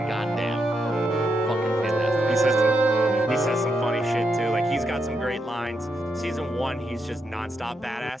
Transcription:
0.00 1.10 A#2 medium
0.00 0.18 D3 medium
0.00 1.10 D4 medium
0.00 0.36 F5 medium
0.17 0.38 F3 medium
0.35 0.56 A#3 medium
0.35 0.92 D5 medium
0.54 0.75 D4 medium
0.73 0.92 A#3 medium
0.91 1.07 F3 medium
0.91 1.48 A4 medium
1.08 3.27 A2 medium
1.08 1.29 D#3 medium
1.08 1.85 F#4 medium
1.27 1.47 F#3 medium
1.46 1.64 A3 medium
1.46 1.85 A#4 medium
1.62 1.82 C4 medium
1.81 2.00 A3 medium
1.81 2.56 F4 medium
1.81 3.27 C5 loud
1.99 2.18 F#3 medium
2.16 2.36 D#3 medium
2.34 2.55 F#3 medium
2.54 2.73 A3 medium
2.54 3.27 D#4 medium
2.71 2.91 C4 medium
2.89 3.10 A3 medium
3.08 3.25 F#3 medium
3.26 4.78 A#2 medium
3.26 3.46 D3 medium
3.26 4.03 G4 medium
3.26 3.48 D#5 medium
3.45 3.65 F3 medium
3.45 3.65 D5 medium
3.64 3.84 A#3 medium
3.64 4.03 D#5 medium
3.82 4.03 D4 medium
4.01 4.21 A#3 medium
4.01 4.78 F4 medium
4.01 4.78 F5 medium
4.19 4.39 F3 medium
4.38 4.59 D3 soft
4.57 4.75 F3 medium
4.76 5.30 D#2 medium
4.76 4.98 C3 soft
4.76 5.19 A4 medium
4.76 5.30 D#5 medium
4.97 5.19 D#3 soft
5.17 5.38 G3 soft
5.17 5.60 G4 soft
5.37 5.57 C4 soft
5.58 7.63 F2 soft
5.58 5.79 A#2 soft
5.58 7.60 F4 medium
5.58 7.17 D5 medium
5.78 5.99 D3 soft
5.98 6.20 F3 soft
6.18 6.40 A#3 soft
6.39 6.62 F3 soft
6.60 6.82 D3 soft
6.81 7.01 A#2 soft
7.00 7.19 D3 soft
7.19 7.41 A2 soft
7.40 7.62 C3 soft
7.61 7.81 F3 soft
7.79 8.00 A3 soft
8.00 8.10 A#2 medium
8.00 8.10 D3 soft
8.00 8.10 G4 medium

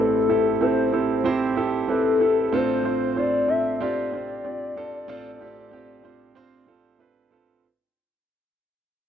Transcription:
0.00 2.17 A1 medium
0.00 2.17 A2 medium
0.00 0.16 C4 medium
0.00 0.16 E4 medium
0.00 0.17 G4 medium
0.00 0.17 A4 medium
0.00 0.63 A4 loud
0.29 0.51 C4 medium
0.29 0.51 E4 medium
0.29 0.52 G4 medium
0.29 0.52 A4 medium
0.61 0.83 C4 medium
0.61 0.83 E4 medium
0.61 0.84 G4 medium
0.61 0.84 A4 medium
0.61 1.25 C5 medium
0.92 1.15 C4 medium
0.92 1.15 E4 medium
0.92 1.16 G4 medium
0.92 1.16 A4 medium
1.24 1.47 C4 medium
1.24 1.47 E4 medium
1.24 1.47 G4 medium
1.24 1.48 C5 loud
1.56 1.79 C4 medium
1.56 1.79 E4 medium
1.56 1.79 G4 medium
1.56 1.79 A4 medium
1.88 2.11 C4 medium
1.88 2.11 E4 medium
1.88 2.11 G4 medium
1.88 2.55 A4 loud
1.88 2.11 B4 medium
2.20 2.43 C4 medium
2.20 2.43 E4 medium
2.20 2.43 G4 medium
2.20 2.43 A4 medium
2.52 5.04 A1 medium
2.52 5.04 A2 medium
2.52 2.75 C4 medium
2.52 2.75 D4 medium
2.52 2.75 F4 medium
2.52 2.75 A4 loud
2.52 3.19 C5 loud
2.84 3.07 C4 medium
2.84 3.07 D4 medium
2.84 3.07 F4 medium
2.84 3.07 C5 medium
3.16 3.39 C4 medium
3.16 3.39 D4 medium
3.16 3.39 F4 medium
3.16 3.39 C5 medium
3.16 3.51 D5 loud
3.48 3.71 C4 medium
3.48 3.71 D4 medium
3.48 3.71 F4 medium
3.48 3.71 A4 medium
3.48 3.81 E5 loud
3.81 4.03 C4 medium
3.81 4.03 D4 medium
3.81 4.03 F4 medium
3.81 4.03 G4 loud
3.81 6.96 D5 loud
4.12 4.35 C4 medium
4.12 4.35 D4 medium
4.12 4.35 F4 medium
4.12 4.35 C5 medium
4.44 4.67 C4 medium
4.44 4.67 D4 medium
4.44 4.67 F4 medium
4.44 4.67 G4 medium
4.76 4.99 C4 medium
4.76 4.99 D4 medium
4.76 4.99 F4 medium
4.76 4.99 A4 loud
5.08 7.59 A1 medium
5.08 7.59 A2 medium
5.08 5.30 C4 loud
5.08 5.31 D4 loud
5.08 5.31 F4 loud
5.08 5.31 A4 loud
5.40 5.62 C4 medium
5.40 5.62 D4 medium
5.40 5.63 F4 medium
5.40 5.63 G4 loud
5.71 5.94 C4 medium
5.71 5.94 D4 medium
5.71 5.95 F4 medium
5.71 5.95 G4 loud
6.03 6.26 C4 medium
6.03 6.26 D4 medium
6.03 6.26 F4 medium
6.03 6.27 C5 medium
6.35 6.58 C4 loud
6.35 6.58 D4 loud
6.35 6.58 F4 medium
6.35 6.58 C5 loud
6.67 6.89 C4 medium
6.67 6.90 D4 medium
6.67 6.90 F4 medium
6.67 6.90 A4 medium
6.99 7.21 C4 medium
6.99 7.22 D4 medium
6.99 7.22 F4 medium
6.99 7.22 B4 medium
7.31 7.53 C4 medium
7.31 7.54 D4 medium
7.31 7.54 F4 medium
7.31 7.54 A4 medium

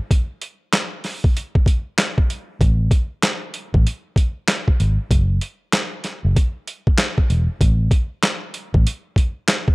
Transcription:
0.11 kick loud
0.11 closed hi-hat loud
0.42 closed hi-hat medium
0.73 snare loud
0.73 clap loud
0.73 closed hi-hat medium
1.04 snare soft
1.04 open hi-hat medium
1.24 kick loud
1.37 closed hi-hat medium
1.55 kick loud
1.66 kick medium
1.66 closed hi-hat medium
1.98 snare loud
1.98 clap loud
1.98 closed hi-hat medium
2.18 kick medium
2.30 closed hi-hat medium
2.61 2.87 A1 loud
2.61 kick loud
2.61 closed hi-hat medium
2.91 kick loud
2.91 closed hi-hat medium
3.23 snare loud
3.23 clap medium
3.23 closed hi-hat medium
3.54 closed hi-hat medium
3.74 3.84 A1 medium
3.74 kick loud
3.87 closed hi-hat medium
4.16 kick medium
4.16 closed hi-hat medium
4.48 snare loud
4.48 clap loud
4.48 closed hi-hat medium
4.68 kick medium
4.80 4.97 G#1 medium
4.80 closed hi-hat medium
5.11 5.37 F#1 loud
5.11 kick loud
5.11 closed hi-hat medium
5.41 closed hi-hat medium
5.73 snare loud
5.73 clap medium
5.73 closed hi-hat medium
6.04 snare soft
6.04 closed hi-hat medium
6.25 6.34 F#1 medium
6.36 kick medium
6.36 closed hi-hat medium
6.68 closed hi-hat medium
6.87 kick loud
6.98 snare loud
6.98 clap loud
6.98 closed hi-hat medium
7.18 kick medium
7.30 7.47 E1 medium
7.30 closed hi-hat medium
7.61 7.88 A1 loud
7.61 kick loud
7.61 closed hi-hat medium
7.91 kick loud
7.91 closed hi-hat medium
8.23 snare loud
8.23 clap medium
8.23 closed hi-hat medium
8.54 closed hi-hat medium
8.74 8.84 A1 medium
8.74 kick loud
8.87 closed hi-hat medium
9.16 kick medium
9.16 closed hi-hat medium
9.48 snare loud
9.48 clap loud
9.48 closed hi-hat medium
9.68 kick medium

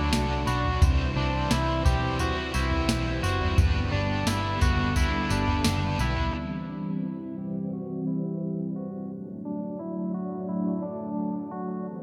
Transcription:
0.00 0.79 F#3 medium
0.00 0.79 A3 medium
0.00 0.12 D4 soft
0.00 0.47 D4 medium
0.00 0.79 D4 medium
0.00 0.13 F#4 soft
0.00 0.13 D5 medium
0.12 0.43 C2 medium
0.12 0.47 D3 medium
0.12 0.48 A3 medium
0.12 0.48 D4 medium
0.12 0.47 F#4 medium
0.12 0.45 D5 medium
0.12 snare loud
0.12 tambourine medium
0.46 0.78 B1 loud
0.46 0.82 D4 medium
0.46 0.82 F#4 medium
0.46 0.81 D5 medium
0.46 1.13 B5 medium
0.46 tambourine medium
0.65 floor tom medium
0.81 1.12 C2 loud
0.81 1.16 C3 medium
0.81 3.55 E3 medium
0.81 1.16 E3 medium
0.81 6.30 G3 medium
0.81 1.17 G3 medium
0.81 3.55 C4 medium
0.81 1.17 C4 medium
0.81 1.15 E4 medium
0.81 1.14 C5 loud
0.81 kick loud
0.81 floor tom loud
0.81 tambourine medium
1.15 1.47 C2 loud
1.15 1.51 C4 medium
1.15 1.51 D4 medium
1.15 1.51 E4 medium
1.15 1.50 C5 medium
1.19 1.50 G3 soft
1.50 1.81 C2 loud
1.50 1.85 C3 medium
1.50 1.85 E3 medium
1.50 1.86 G3 medium
1.50 1.86 C4 medium
1.50 1.85 E4 medium
1.50 1.85 E4 loud
1.50 1.83 C5 medium
1.50 snare loud
1.50 tambourine medium
1.84 2.31 B1 medium
1.84 2.18 G3 medium
1.84 2.20 C4 medium
1.84 2.20 E4 medium
1.84 2.20 G4 medium
1.84 2.19 C5 medium
1.84 kick loud
1.84 floor tom medium
1.84 tambourine medium
2.19 2.54 G3 medium
2.19 2.55 C4 medium
2.19 2.54 E4 medium
2.19 2.54 F#4 medium
2.19 floor tom medium
2.19 tambourine medium
2.24 2.53 C5 medium
2.54 2.85 C2 medium
2.54 2.89 G3 medium
2.54 2.90 C4 soft
2.54 3.23 E4 medium
2.54 2.89 E4 medium
2.54 2.89 C5 medium
2.54 tambourine medium
2.71 floor tom medium
2.89 3.19 B1 medium
2.89 3.24 E3 medium
2.89 3.24 G3 medium
2.89 3.24 C4 medium
2.89 3.23 E4 medium
2.89 3.22 C5 loud
2.89 snare loud
2.89 tambourine medium
3.23 3.54 F#1 loud
3.23 3.57 G3 soft
3.23 3.58 C4 medium
3.23 3.58 E4 medium
3.23 3.58 F#4 medium
3.23 3.58 C5 medium
3.23 tambourine medium
3.41 floor tom medium
3.58 3.88 G1 loud
3.58 6.31 D3 medium
3.58 3.92 G3 medium
3.58 6.31 B3 medium
3.58 3.93 D4 medium
3.58 3.92 G4 loud
3.58 3.91 B4 loud
3.58 kick loud
3.58 floor tom loud
3.58 tambourine medium
3.92 4.23 G1 loud
3.92 4.27 D4 medium
3.92 4.27 D4 soft
3.92 4.27 G4 medium
3.92 4.27 B4 medium
4.26 4.57 G1 medium
4.26 4.62 G3 medium
4.26 4.62 D4 medium
4.26 4.61 E4 medium
4.26 4.62 G4 medium
4.26 4.60 B4 medium
4.26 snare loud
4.26 tambourine medium
4.61 5.07 F#1 medium
4.61 4.96 D4 soft
4.61 4.96 F#4 medium
4.61 4.97 G4 soft
4.61 4.96 B4 medium
4.61 kick loud
4.61 floor tom medium
4.61 tambourine medium
4.96 5.30 G3 medium
4.96 5.31 D4 medium
4.96 5.31 E4 medium
4.96 5.30 G4 medium
4.96 5.28 B4 medium
4.96 kick medium
4.96 floor tom medium
4.96 tambourine medium
5.29 5.61 G1 loud
5.29 6.00 D4 medium
5.29 5.64 D4 soft
5.29 5.65 G4 medium
5.29 5.64 B4 medium
5.29 tambourine medium
5.48 floor tom medium
5.64 5.95 F#1 medium
5.64 5.99 G3 medium
5.64 5.99 D4 medium
5.64 6.00 G4 medium
5.64 5.98 B4 medium
5.64 snare loud
5.64 tambourine medium
5.99 6.29 B1 loud
5.99 6.36 D4 soft
5.99 6.34 E4 medium
5.99 6.35 G4 soft
5.99 6.34 B4 medium
5.99 tambourine medium
6.17 floor tom medium
6.34 9.07 E3 medium
6.34 9.07 G3 medium
6.34 9.07 C4 medium
6.69 7.03 D4 medium
7.04 7.38 E4 medium
7.38 7.72 G4 medium
7.73 8.07 F#4 medium
8.07 8.75 E4 medium
8.76 9.10 F#4 medium
9.11 11.83 F#3 medium
9.11 11.83 A3 medium
9.11 11.83 D4 medium
9.45 9.79 D4 medium
9.79 10.13 E4 medium
10.14 10.48 F#4 medium
10.49 10.83 E4 medium
10.83 11.51 D4 medium
11.51 11.86 F#4 medium
11.85 12.03 E3 medium
11.85 12.03 G3 medium
11.85 12.03 C4 medium

